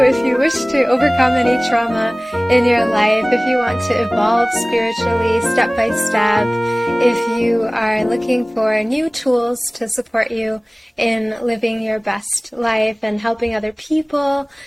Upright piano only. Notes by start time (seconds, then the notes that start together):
0.10 G3 A#3 C4 E4
0.54 G3 A#3 C4 E4
0.99 F2
1.43 F3 A3 C4 D#4
1.88 F3 A3 C4 D#4
2.32 F#2
2.76 F#3 A#3 C#4 D#4
3.21 F#3 A#3 C#4 D#4
3.66 F#2
4.10 F#3 A#3 D#4 F4
4.53 F#3 A#3 D#4 F4
4.98 F2
5.42 F3 A#3 C#4 F4
5.88 F3 A3 C4 D#4
6.36 A#2
6.86 F3 A#3 C#4 F4
7.39 F3 A#3 C#4 F4
7.97 F3 A#3 C#4
8.02 F4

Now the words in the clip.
if you wish to overcome any trauma in your life, if you want to evolve spiritually step by step, if you are looking for new tools to support you in living your best life and helping other people,